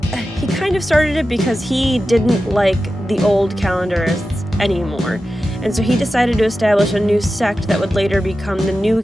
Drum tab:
CC |x---------------|----------------|----------------|----------------|
HH |----o---o---o---|o---o---o---o---|o---o---o---o---|o---o---o---o---|
SD |----o-------o---|----o-------o---|----o-------o---|----o-------o---|
BD |o--o--o-o-------|o--o--o-o-------|o--o--o-o-------|o--o----o-------|

CC |----------------|
HH |o---o---o---o---|
SD |----o-------o---|
BD |o--o--o-o-------|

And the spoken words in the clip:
he kind of started it because he didn't like the old calendarists anymore. And so he decided to establish a new sect that would later become the new